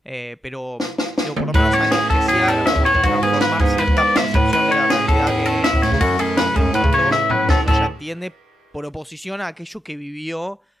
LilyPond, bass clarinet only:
\new Staff \with { instrumentName = "Bass clarinet" } { \clef bass \time 4/4 \key a \major \tempo 4 = 161 r1 | a,4. a,4.~ a,16 a,8 a,16 | gis,8 gis,4 gis,8. gis,4~ gis,16 a,8 | a,4. a,4.~ a,16 a,8 cis16 |
fis,8 fis,4 fis,8 a,16 cis4~ cis16 a,8 | a,16 r16 a,8 r2. | }